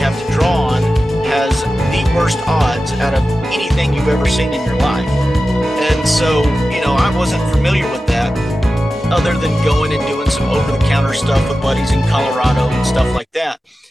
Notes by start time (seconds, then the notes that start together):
Already playing: C#3 B3 G#4 A4 B4 A5
0.00 C#4, closed hi-hat, shaker
0.14 B3 C#4 G#4, muted clean electric guitar stroke, open hi-hat, shaker
0.27 A1 C#4 G#4 B4, closed hi-hat, shaker
0.40 B1 A2 E3 C#4 G#4 B4, kick, snare, clap, closed hi-hat, shaker
0.55 muted clean electric guitar stroke, closed hi-hat, shaker
0.69 A1 B3 C#4 G#4, muted clean electric guitar stroke, open hi-hat, shaker
0.82 C#4 G#4 C#5, closed hi-hat, shaker
0.95 G#1 C#4 G#4, kick, closed hi-hat, shaker
1.09 A2 E3, muted clean electric guitar stroke, closed hi-hat, shaker
1.24 B3 C#4 G#4 B4, open hi-hat
1.38 muted clean electric guitar stroke, closed hi-hat, shaker
1.50 kick, snare, clap, closed hi-hat, shaker
1.64 B1 B3 C#4 G#4, muted clean electric guitar stroke, closed hi-hat, shaker
1.78 F#1 A2 E3 C#4 G#4 B4, open hi-hat, shaker
1.92 G#1 B3 C#4 G#4, muted clean electric guitar stroke, closed hi-hat, shaker
2.05 A1 A2 E3 C4 G#4 A4 B4, kick, closed hi-hat, shaker
2.17 C#4 G#4, closed hi-hat, shaker
2.33 B3 C#4 G#4, muted clean electric guitar stroke, open hi-hat, shaker
2.47 A1 C#4 G#4 B4, closed hi-hat, shaker
2.60 G#1 A2 E3 C#4 G#4 B4, kick, snare, clap, closed hi-hat, shaker
2.74 muted clean electric guitar stroke, closed hi-hat, shaker
2.87 B1 B3 C#4 G#4, muted clean electric guitar stroke, open hi-hat, shaker
3.02 C#4 G#4 C#5, closed hi-hat, shaker
3.16 A1 C#4 G#4, kick, closed hi-hat, shaker
3.28 A2 E3, muted clean electric guitar stroke, closed hi-hat, shaker
3.43 B3 C#4 G#4 B4, open hi-hat
3.57 muted clean electric guitar stroke, closed hi-hat, shaker
3.70 C#2, muted clean electric guitar stroke, kick, snare, clap, closed hi-hat, shaker
3.84 B3 C#4 G#4, muted clean electric guitar stroke, closed hi-hat, shaker
3.97 B1 B2 F#3 A3 D#4 A4 B4 B5, open hi-hat, shaker
4.11 A3 C#4 D#4, muted clean electric guitar stroke, closed hi-hat, shaker
4.24 B2 F#3 D#4 A4 B4, kick, closed hi-hat, shaker
4.38 C#4 D#4, closed hi-hat, shaker
4.52 A3 C#4 D#4, muted clean electric guitar stroke, open hi-hat, shaker
4.66 B1 D#4 A4 B4, closed hi-hat, shaker
4.80 B1 B2 F#3 D#4 A4 B4, kick, snare, clap, closed hi-hat, shaker
4.94 muted clean electric guitar stroke, closed hi-hat, shaker
5.06 C#2 A3 C#4 D#4, muted clean electric guitar stroke, open hi-hat, shaker
5.21 C#4 D#4 A4 C#5, closed hi-hat, shaker
5.34 B1 C#4 D#4, kick, closed hi-hat, shaker
5.47 B2 F#3, muted clean electric guitar stroke, closed hi-hat, shaker
5.61 A3 C#4 D#4 A4 B4, open hi-hat
5.76 muted clean electric guitar stroke, closed hi-hat, shaker
5.89 muted clean electric guitar stroke, kick, snare, clap, closed hi-hat, shaker
6.02 A1 A3 C#4 D#4, muted clean electric guitar stroke, closed hi-hat, shaker
6.16 G#1 B2 F#3 D#4 A4 B4, open hi-hat, shaker
6.29 A1 A3 C#4 D#4, muted clean electric guitar stroke, closed hi-hat, shaker
6.43 B1 B2 F#3 D4 A4 B4, kick, closed hi-hat, shaker
6.55 C#4 D#4, closed hi-hat, shaker
6.71 A3 C#4 D#4, muted clean electric guitar stroke, open hi-hat, shaker
6.84 B1 D#4 A4 B4, closed hi-hat, shaker
6.97 B1 B2 F#3 D#4 A4 B4, kick, snare, clap, closed hi-hat, shaker
7.11 muted clean electric guitar stroke, closed hi-hat, shaker
7.24 A1 A3 C#4 D#4, muted clean electric guitar stroke, open hi-hat, shaker
7.39 C#4 D#4 A4 C#5, closed hi-hat, shaker
7.53 C#2 C#4 D#4, kick, closed hi-hat, shaker
7.66 B2 F#3, muted clean electric guitar stroke, closed hi-hat, shaker
7.81 A3 C#4 D#4 A4 B4, open hi-hat
7.95 muted clean electric guitar stroke, closed hi-hat, shaker
8.07 B1, muted clean electric guitar stroke, kick, snare, clap, closed hi-hat, shaker
8.21 A3 C#4 D#4, muted clean electric guitar stroke, closed hi-hat, shaker
8.35 G#1 B2 F#3 D#4 A4 B4, open hi-hat, shaker
8.49 A3 C#4 D#4, muted clean electric guitar stroke, closed hi-hat, shaker
8.62 A1 A2 E3 A3 C#4 G#4 B4 C#5 C#6, kick, closed hi-hat, shaker
8.77 B3 C#4, closed hi-hat, shaker
8.90 G#3 B3 C#4, muted clean electric guitar stroke, open hi-hat, shaker
9.04 A1 C#4 G#4 B4, closed hi-hat, shaker
9.17 B1 A2 E3 C#4 G#4 B4, kick, snare, clap, closed hi-hat, shaker
9.30 muted clean electric guitar stroke, closed hi-hat, shaker
9.44 A1 G#3 B3 C#4, muted clean electric guitar stroke, open hi-hat, shaker
9.57 B3 C#4 G#4 C#5, closed hi-hat, shaker
9.70 G#1 B3 C#4, kick, closed hi-hat, shaker
9.85 A2 E3, muted clean electric guitar stroke, closed hi-hat, shaker
9.99 G#3 B3 C#4 G#4 B4, open hi-hat
10.12 muted clean electric guitar stroke, closed hi-hat, shaker
10.25 muted clean electric guitar stroke, kick, snare, clap, closed hi-hat, shaker
10.39 B1 G#3 B3 C#4, muted clean electric guitar stroke, closed hi-hat, shaker
10.54 F#1 A2 E3 C#4 G#4 B4, open hi-hat, shaker
10.68 G#1 G#3 B3 C#4, muted clean electric guitar stroke, closed hi-hat, shaker
10.81 A1 A2 E3 C#4 G#4 B4, kick, closed hi-hat, shaker
10.95 B3 C#4, closed hi-hat, shaker
11.08 G#3 B3 C#4, muted clean electric guitar stroke, open hi-hat, shaker
11.22 A1 C#4 G#4 B4, closed hi-hat, shaker
11.35 G#1 A2 E3 C#4 G#4 B4, kick, snare, clap, closed hi-hat, shaker
11.49 muted clean electric guitar stroke, closed hi-hat, shaker
11.62 B1 G#3 B3 C#4 A4 A5, muted clean electric guitar stroke, open hi-hat, shaker
11.76 B3 C#4 G#4 C#5, closed hi-hat, shaker
11.89 A1 B3 C#4, kick, closed hi-hat, shaker
12.03 A2 E3, muted clean electric guitar stroke, closed hi-hat, shaker
12.17 G#3 B3 C#4 G#4 B4, open hi-hat
12.31 muted clean electric guitar stroke, closed hi-hat, shaker
12.44 C#2, muted clean electric guitar stroke, kick, snare, clap, closed hi-hat, shaker
12.57 G#3 B3 C#4, muted clean electric guitar stroke, closed hi-hat, shaker
12.70 B1 B2 F#3 A3 D#4 F#4 A4 B4 D#5 B5, open hi-hat, shaker
12.84 A3 C#4 D#4, muted clean electric guitar stroke, closed hi-hat, shaker
12.98 B2 F#3 F#4 A4 D#5, kick, closed hi-hat, shaker
13.12 C#4 D#4, closed hi-hat, shaker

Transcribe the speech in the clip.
have to draw on has the worst odds out of anything you've ever seen in your life. And so you know i wasn't familiar with that other than going and doing some over the counter stuff with buddies in Colorado and stuff like that.